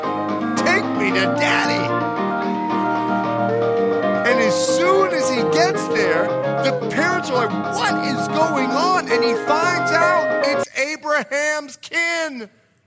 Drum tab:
RD |x-xxx-xxx-xxx-xx|x-xxx-xxx-xxx-xx|----------------|----------------|
HH |----------------|----------------|xxxxxxx-xxxxxxx-|xxxxxxxxxxxxx-x-|
SD |r-r-r-r-r--r-r--|r-r-r-r-r--r-r--|-r-r-r-r-r-r-r-r|-r-r-r-r-r-r-r-r|
BD |o--oo--oo--oo--o|o--oo--oo--oo--o|o--oo--oo--oo--o|o--oo--oo--oo--o|

RD |----------------|
HH |xxxxxxx-xxxxxxx-|
SD |-r-r-r-r-r-r-r-r|
BD |o--oo--oo--oo--o|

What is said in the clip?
Take me to daddy. And as soon as he gets there, the parents are like, What is going on? And he finds out it's Abraham's kin.